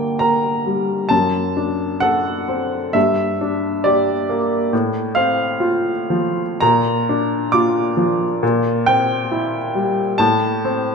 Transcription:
Already playing: D3 G3 A#3 A#4 G5
0.19 A#4 A#5
0.66 G3
1.09 F#2 A5
1.57 D4
2.00 A4 F#5
2.48 C4
2.93 G2 E5
3.41 D4
3.84 G4 D5
4.29 A#3
4.73 A2
5.15 C4 F5
5.60 F4
6.10 F3
6.61 A#2 A#5
7.09 D4
7.52 F4 D6
7.97 F3
8.43 A#2
8.86 C4 G5
9.31 E4
9.75 G3
10.18 A2 A5
10.65 C4

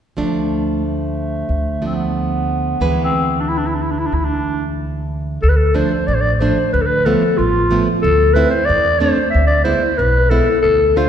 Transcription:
0.17 D2 F3 A3 D4
0.77 A3
1.49 D2
1.82 F3 A3 D4
1.86 C4
1.94 B3
2.80 D2 E3 G#3 B4
3.04 C4
3.41 D4
3.49 E4
3.58 D4
3.67 E4
3.75 D4
3.82 E4
3.91 D4
3.99 E4
4.06 D4
4.12 D2 E4
4.25 D4
5.42 D2 A4
5.49 B4
5.57 A4
5.74 F3 A3 D4 C5
6.07 A1 D5
6.15 C5
6.21 D5
6.33 D5
6.40 F3 A3 D4 C5
6.73 D2 B4
6.81 A4
6.86 B4
7.06 F3 A3 B3 A4
7.38 A1 F4
7.71 F3 A3 B3
8.02 D2 A4
8.34 A3 C4 E4 B4
8.50 C5
8.65 E2 D5
8.99 A3 C4 D4 C5
9.30 D2 E5
9.47 D5
9.64 G#3 B3 E4 C5
9.98 B1 B4
10.30 G#3 B3 E4 A4
10.62 D2 A4
10.96 A3 D4 F4 C5

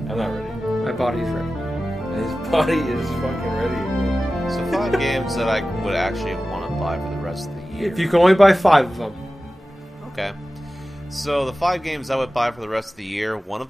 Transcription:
Already playing: D3
0.02 D3
0.13 A1 A2 D3 A3 A4
0.49 A#2 A#3 A#4
0.61 A1 A2 A3 A4 D5
0.96 F2 F3 F4
1.08 E1 E2 E3 E4 E5
1.54 D2 D3 D4 F5
1.78 G1 G2 G3 G4
2.00 F1 F2 A3 C4 F4 C5 F5 A5
2.36 D4 D5
2.47 A1 A2 A3 C4 C5 C6
2.82 A3 A4
2.93 E1 E2 G3 A#3 D4 G4 E5 C6
3.17 E3 E4
3.39 F1 F2 F3 A3 C4 F4 A4 F5 A5 C6
3.62 A3 A4
3.85 C2 G3 C4 C5 E5 G5 C6
3.96 C4
4.08 E4
4.19 C4 D4 D5
4.30 F1 F2 F3 A3 C4 C5 F5 A5
4.42 C4
4.54 E4
4.65 A3 F4 A4
4.77 A#1 A#2 A#3 A#4 D5 G5 A#5
4.89 D4
5.01 A#3
5.12 C4 D4 C5
5.23 E1 E2 E3 G3 A#3 A#4 G5
5.36 A#3
5.48 D4
5.58 G3 A#3 G4
5.71 A1 A2 F3 A3 A4 D5 F5 A5
5.83 D4
5.95 A3
6.06 A#3 D4 A#4
6.18 G3 A3 A4 C#5 E5
6.32 A3
6.43 E3 C#4 E4
6.57 A3
6.69 D2 D3 F3 A3 D4 D5 F5
6.83 D4
6.96 A3
7.08 D4
7.20 A3
7.32 D4
7.45 A3
7.58 D4
7.69 D2 A3 D4 F4 F5
7.94 D2 D4 F4 F5
8.06 A#3
8.17 D2 A3 D4 F4 F5
8.41 D2 D4 F4 F5
8.53 F3
8.64 D2 E3 C#4 A4 G5
8.88 D2 C#4 A4 G5
9.14 D2 C#3 C#4 A4 G5
9.39 D2 C#4 A4 G5
9.65 D2 D3 D4 A4 F5

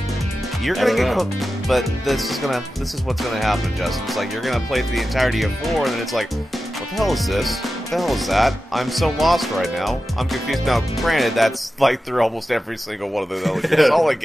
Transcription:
Already playing: G1 A#3
0.09 snare, closed hi-hat
0.21 G3, kick, closed hi-hat
0.31 D1, closed hi-hat
0.43 snare, closed hi-hat
0.53 kick, clap, closed hi-hat
0.75 A#3, snare, closed hi-hat
0.87 snare, closed hi-hat
0.97 G2 F4, kick, closed hi-hat
1.20 G2, closed hi-hat
1.32 C4, closed hi-hat
1.42 snare, clap, closed hi-hat
1.64 D1 G4, kick, closed hi-hat
1.76 G3 A#3 G4 A4 G5, closed hi-hat
1.86 A1 A3, kick, closed hi-hat
2.08 E1 A3 C4 E4 G4 C5, snare, closed hi-hat
2.20 C4, closed hi-hat
2.30 E4, snare, clap, closed hi-hat
2.43 D4, closed hi-hat
2.53 E4, closed hi-hat
2.65 closed hi-hat
2.75 E1, closed hi-hat
2.98 kick, closed hi-hat
3.10 kick, closed hi-hat
3.19 E4, snare, clap, closed hi-hat
3.41 A1 C4, closed hi-hat
3.54 snare, closed hi-hat
3.64 kick, closed hi-hat
3.76 A3, closed hi-hat
3.86 E1 A3 E4 G4 C5, snare, closed hi-hat
3.98 closed hi-hat
4.09 snare, clap, closed hi-hat
4.31 C4, closed hi-hat
4.43 snare, closed hi-hat
4.53 A1 G4, kick, closed hi-hat
4.75 A1, snare, closed hi-hat
4.88 closed hi-hat
4.98 snare, clap, closed hi-hat
5.10 closed hi-hat
5.20 A1 C4, closed hi-hat
5.32 C4, closed hi-hat
5.42 G1 G3, kick, closed hi-hat
5.64 D1 A#3 G4 A4 F5, snare, closed hi-hat
5.76 A#3, closed hi-hat
5.87 D4, snare, clap, closed hi-hat
5.99 C4, closed hi-hat
6.08 D4, closed hi-hat
6.21 closed hi-hat
6.31 D2, closed hi-hat
6.53 snare, closed hi-hat
6.65 closed hi-hat
6.75 D4, clap, closed hi-hat
6.97 G1 A#3, closed hi-hat
7.10 snare, closed hi-hat
7.20 kick, closed hi-hat
7.32 G3, closed hi-hat
7.41 D1 A#3 G4 A4 F5, snare, closed hi-hat
7.54 closed hi-hat
7.64 snare, clap, closed hi-hat
7.86 A#3, closed hi-hat
7.98 snare, closed hi-hat
8.08 G1 F4, snare, closed hi-hat
8.21 snare, closed hi-hat
8.31 G1, snare, closed hi-hat
8.43 snare, closed hi-hat
8.75 snare
8.87 snare
8.97 A1 E3 G3 A3 C4 G4, kick, closed hi-hat
9.20 E1 A3 C4 E4 G4 C5, snare, closed hi-hat
9.31 C4, closed hi-hat
9.42 E4, snare, clap, closed hi-hat
9.54 D4, closed hi-hat
9.64 E4 C5, closed hi-hat
9.77 closed hi-hat
9.86 E1, closed hi-hat
10.09 kick, closed hi-hat
10.21 kick, closed hi-hat
10.31 E4, snare, clap, closed hi-hat
10.53 A1 C4 C5, closed hi-hat
10.65 C5, snare, closed hi-hat
10.75 kick, closed hi-hat
10.87 A3, closed hi-hat
10.97 E1 A3 E4 G4 C5, snare, closed hi-hat
11.10 closed hi-hat
11.20 snare, clap, closed hi-hat
11.41 C4 G4, closed hi-hat

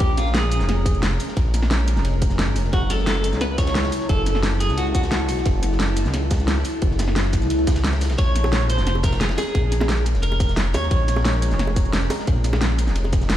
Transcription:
Already playing: G#3 C#4 G4 A#4
0.00 A#1, kick, closed hi-hat, ride
0.17 F4, snare, closed hi-hat, ride, shaker
0.26 snare
0.34 G#4, snare, closed hi-hat, ride
0.43 snare
0.52 closed hi-hat, ride, shaker
0.60 F1, snare, shaker
0.69 snare, closed hi-hat, ride
0.86 kick, closed hi-hat, ride, shaker
0.94 shaker
1.03 snare, closed hi-hat, ride
1.11 snare
1.20 open hi-hat, ride, shaker
1.28 snare
1.36 A#1, kick, closed hi-hat, ride
1.54 snare, closed hi-hat, ride, shaker
1.62 snare
1.71 snare, closed hi-hat, ride
1.79 snare
1.88 closed hi-hat, ride, shaker
1.96 F1, snare, shaker
2.05 closed hi-hat, ride
2.13 ride
2.22 kick, closed hi-hat, ride, shaker
2.30 snare, shaker
2.39 snare, closed hi-hat, ride
2.47 G#1
2.56 F1, open hi-hat, ride, shaker
2.64 snare
2.73 F#1 F#3 E4 F#4 A4, kick, closed hi-hat, ride
2.90 A4, snare, closed hi-hat, ride, shaker
2.98 snare
3.06 snare, closed hi-hat, ride
3.16 snare
3.24 closed hi-hat, ride, shaker
3.33 C#2, snare, shaker
3.41 B4, snare, closed hi-hat, ride
3.58 C#5, kick, snare, closed hi-hat, ride, shaker
3.67 snare, ride, shaker
3.75 snare, closed hi-hat, ride
3.83 snare, ride
3.92 open hi-hat, ride, shaker
4.00 snare
4.09 F#1 A4, kick, closed hi-hat, ride
4.26 snare, closed hi-hat, ride, shaker
4.35 snare
4.43 snare, closed hi-hat, ride
4.53 snare
4.60 G#4, closed hi-hat, ride, shaker
4.69 C#2, snare, shaker
4.77 F#4, closed hi-hat, ride
4.87 ride
4.95 F#4, kick, closed hi-hat, ride, shaker
5.03 snare, shaker
5.11 snare, closed hi-hat, ride
5.29 B1, open hi-hat, ride, shaker
5.37 snare
5.46 F#1, kick, closed hi-hat, ride
5.63 snare, closed hi-hat, ride, shaker
5.71 snare
5.79 snare, closed hi-hat, ride
5.89 snare
5.96 closed hi-hat, ride, shaker
6.05 C#2, snare, shaker
6.14 snare, closed hi-hat, ride
6.31 kick, snare, closed hi-hat, ride, shaker
6.39 snare, shaker
6.48 snare, closed hi-hat, ride
6.56 snare
6.65 open hi-hat, ride, shaker
6.82 F#1, kick, closed hi-hat, ride
6.91 snare
6.99 snare, closed hi-hat, ride, shaker
7.07 snare
7.16 snare, closed hi-hat, ride
7.25 snare
7.33 kick, snare, closed hi-hat, ride, shaker
7.41 C#2, snare, shaker
7.50 closed hi-hat, ride
7.59 ride
7.67 kick, snare, closed hi-hat, ride, shaker
7.75 snare, ride, shaker
7.84 snare, closed hi-hat, ride
7.93 snare, ride
8.01 snare, open hi-hat, ride, shaker
8.10 B1, snare, ride
8.18 A#1 G#3 C#4 A#4 C#5, kick, closed hi-hat, ride
8.35 snare, closed hi-hat, ride, shaker
8.44 snare, high bongo
8.53 snare, closed hi-hat, ride
8.60 snare
8.70 C5, closed hi-hat, ride, shaker
8.78 F1, snare, shaker
8.86 snare, closed hi-hat, ride
8.95 high bongo
9.03 A#4, kick, snare, closed hi-hat, ride, shaker
9.12 snare, ride, shaker
9.21 G#4, snare, closed hi-hat, ride
9.29 snare, ride
9.37 G#4, open hi-hat, ride, high bongo, shaker
9.46 snare
9.55 A#1, kick, closed hi-hat, ride
9.72 snare, closed hi-hat, ride, shaker
9.80 snare, high bongo
9.88 snare, closed hi-hat, ride
9.97 snare
10.06 closed hi-hat, ride, shaker
10.14 F1, snare, shaker
10.22 A#4, closed hi-hat, ride
10.32 ride, high bongo
10.40 kick, closed hi-hat, ride, shaker
10.49 snare, shaker
10.56 snare, closed hi-hat, ride
10.74 D#2 C#5, open hi-hat, ride, high bongo, shaker
10.82 snare
10.91 A#1, kick, closed hi-hat, ride
11.08 snare, closed hi-hat, ride, shaker
11.16 snare, high bongo
11.25 snare, closed hi-hat, ride
11.34 snare
11.42 closed hi-hat, ride, shaker
11.51 F1, snare, shaker
11.59 snare, closed hi-hat, ride
11.67 high bongo
11.76 kick, closed hi-hat, ride, shaker
11.85 shaker
11.93 snare, closed hi-hat, ride
12.02 snare
12.10 open hi-hat, ride, high bongo, shaker
12.19 snare
12.27 A#1, kick, closed hi-hat, ride
12.44 snare, closed hi-hat, ride, shaker
12.53 snare, high bongo
12.61 snare, closed hi-hat, ride
12.70 snare
12.78 closed hi-hat, ride, shaker
12.87 F1, snare, shaker
12.96 closed hi-hat, ride
13.04 ride, high bongo
13.13 kick, closed hi-hat, ride, shaker
13.21 snare, shaker
13.29 snare, closed hi-hat, ride

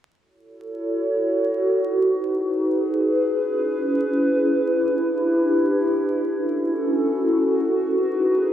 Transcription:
0.20 E4 F#4 A4 C#5
1.68 D#4 G#4 B4
3.17 C#4 E4
4.65 D4 G4
6.13 C#4 F#4 A4
7.61 D#4 G#4 B4

